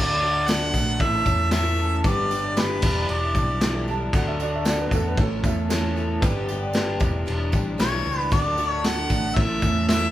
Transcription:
Already playing: fingered electric bass D2, reed electric piano F#4 A4 D5, harmonica D5
0.00 twelve-string acoustic guitar D3 A3 D4 F#4
0.25 twelve-string acoustic guitar D3 A3 D4 F#4
0.47 clean electric guitar D4, reed electric piano F#4 A4 D5, harmonica F#5, snare, tambourine, crash
0.74 fingered electric bass A#1, twelve-string acoustic guitar A3 D4 F#4, kick, tambourine
1.00 clean electric guitar A2, twelve-string acoustic guitar E3 A3 C#4, reed electric piano E4 A4 C#5, harmonica E5, kick, tambourine, crash
1.04 twelve-string acoustic guitar A4
1.26 fingered electric bass E2, clean electric guitar A3, twelve-string acoustic guitar A4, kick, tambourine
1.30 twelve-string acoustic guitar A3 C#4
1.51 twelve-string acoustic guitar A2 E3 A3 C#4, reed electric piano E4 A4 C#5, harmonica E5, snare, tambourine, crash
1.55 twelve-string acoustic guitar A4
1.79 twelve-string acoustic guitar A3 C#4 A4, tambourine
2.04 fingered electric bass G1, twelve-string acoustic guitar G2 D3 G3 B3, reed electric piano G4 B4 D5, harmonica D5, kick, tambourine, crash
2.09 twelve-string acoustic guitar D4 G4
2.31 twelve-string acoustic guitar G2 D3 G3 B3 D4 G4, tambourine
2.57 clean electric guitar D4, reed electric piano G4 B4 D5, harmonica B4, snare, tambourine, crash
2.82 fingered electric bass E1, clean electric guitar E2, twelve-string acoustic guitar G3 D4 E4, reed electric piano E4 G4 D5, kick, tambourine, crash
2.87 twelve-string acoustic guitar E3
3.09 fingered electric bass E1, twelve-string acoustic guitar E3 G3 D4, harmonica D5, tambourine, crash
3.13 twelve-string acoustic guitar E4
3.35 fingered electric bass B1, twelve-string acoustic guitar G3 D4 E4, kick, tambourine
3.39 twelve-string acoustic guitar E3
3.61 twelve-string acoustic guitar E2 B2 E3, reed electric piano E4 G4 A4, snare, tambourine, crash
3.65 twelve-string acoustic guitar G3 D4 E4
3.88 twelve-string acoustic guitar G3 D4 E4, upright piano A5, tambourine
3.92 twelve-string acoustic guitar E3
4.13 fingered electric bass D2, twelve-string acoustic guitar D3 A3 D4 F#4, reed electric piano F#4 A4 D5, upright piano F#5, kick, tambourine, crash
4.28 upright piano E5
4.39 twelve-string acoustic guitar D3 A3 D4 F#4, upright piano D5, tambourine
4.55 upright piano E5
4.65 clean electric guitar D4, reed electric piano F#4 A4 D5, snare, tambourine, crash
4.69 upright piano D5
4.81 upright piano B4
4.91 fingered electric bass E2, twelve-string acoustic guitar A3 D4 F#4, upright piano A4, kick, tambourine
5.08 upright piano B4
5.17 fingered electric bass A1, clean electric guitar A2, twelve-string acoustic guitar E3 A3 C#4 A4, reed electric piano E4 A4 C#5, upright piano A4, kick, tambourine, crash
5.44 fingered electric bass E2, twelve-string acoustic guitar A3 C#4 A4, upright piano E4, kick, tambourine
5.69 twelve-string acoustic guitar A2 E3 A3 C#4 A4, reed electric piano E4 A4 C#5, snare, tambourine, crash
5.96 twelve-string acoustic guitar A3 C#4 A4, tambourine
6.21 fingered electric bass G1, twelve-string acoustic guitar G2 D3 G3 B3 D4 G4, reed electric piano G4 B4 D5, kick, tambourine, crash
6.49 twelve-string acoustic guitar G2 D3 G3 B3 D4 G4, tambourine
6.73 clean electric guitar D4, reed electric piano G4 B4 D5, snare, tambourine, crash
7.00 fingered electric bass E1, clean electric guitar E2, twelve-string acoustic guitar E3 G3 D4 E4, reed electric piano E4 G4 D5, kick, tambourine
7.26 fingered electric bass E1, twelve-string acoustic guitar E3 G3 D4 E4, tambourine, crash
7.52 fingered electric bass A1, twelve-string acoustic guitar E3 G3 D4 E4, kick, tambourine
7.78 fingered electric bass B1, twelve-string acoustic guitar E2 B2 E3 G3 D4 E4, reed electric piano E4 G4 C#5, harmonica C#5, snare, tambourine, crash
8.05 fingered electric bass C#2, twelve-string acoustic guitar E3 G3 D4 E4, tambourine
8.31 fingered electric bass D2, twelve-string acoustic guitar D3 A3 D4 F#4, reed electric piano F#4 A4 D5, harmonica D5, kick, tambourine, crash
8.58 twelve-string acoustic guitar D3 A3 D4 F#4, tambourine
8.67 harmonica C#5
8.84 clean electric guitar D4, reed electric piano F#4 A4 D5, harmonica F#5, snare, tambourine, crash
9.10 fingered electric bass A1, twelve-string acoustic guitar A3 D4 F#4, kick, tambourine
9.36 fingered electric bass A1, clean electric guitar A2, twelve-string acoustic guitar E3 A3 C#4 E4, reed electric piano E4 A4 C#5, harmonica E5, kick, tambourine, crash
9.62 fingered electric bass E2, twelve-string acoustic guitar A3 C#4 E4, kick, tambourine
9.88 twelve-string acoustic guitar A2 E3 A3 C#4 E4, reed electric piano E4 A4 E5, harmonica E5, snare, tambourine, crash

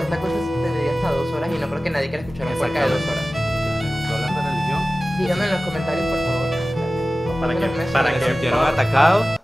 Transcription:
Already playing: harp D2 D3
0.08 harp E2, fiddle B4
0.54 harp B2
1.01 harp E3
1.47 harp G#3
2.42 harp E3, fiddle B4
2.88 harp D2, fiddle D5
3.34 harp A2, fiddle E5
3.81 harp D3, fiddle F#5
4.28 harp F#3, fiddle A5
5.01 fiddle G#5
5.26 harp D3, fiddle F#5
5.75 harp E2, fiddle E5
6.25 harp B2
6.52 fiddle D5
6.75 harp E3, fiddle A4
7.25 harp E2, fiddle B4
7.75 harp B2, fiddle C#5
8.25 harp E3
8.76 harp A2, fiddle E5
9.01 harp E3
9.26 harp A3

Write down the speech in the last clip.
Esta cosa tendría hasta dos horas y no creo que nadie quiera escuchar un podcast de dos horas. O sea, ¿les gustó hablar de religión? Díganme en ¿Se- los comentarios, por favor. Gracias. O ¿Para mensaje. ¿Para ¿Se qué? sintieron Por- atacados?